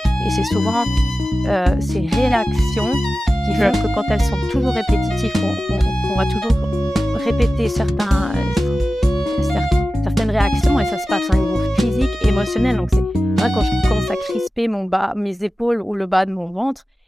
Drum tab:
CC |--------------|--------------|--------------|--------------|
HH |x-x-x-x-x-x-x-|x-x-x-x-x-x-x-|x-x-x-x-x-x-x-|x-x-x-x-x-x-x-|
SD |--------------|--o-o---------|----o---------|----o---------|
T2 |--------------|--------------|--------------|--------------|
BD |o-------o-----|o-------o-----|o-------o-----|o-------o-----|

CC |--------------|x-------------|--------------|--------------|
HH |x-x-x-x-x-x---|--x-x-x-x-x-x-|x-x-x-x-x-x-x-|x-x-x-x-x-x-x-|
SD |----o---o-oo-o|----o-----o---|----o-----o---|----o---------|
T2 |------------o-|--------------|--------------|--------------|
BD |o-------o-----|o-----o-o-----|o-----o-o-----|o-----o-o-----|

CC |--------------|
HH |x-x-x-x-x-x-x-|
SD |----o---------|
T2 |--------------|
BD |o-----o-o-----|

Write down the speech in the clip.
et c'est souvent euh, ces réactions qui font que quand elles sont toujours répétitives, qu'on, qu'on va toujours répéter certains, certaines réactions et ça se passe à un niveau physique, émotionnel. Donc, c'est quand je commence à crisper mon bas, mes épaules ou le bas de mon ventre,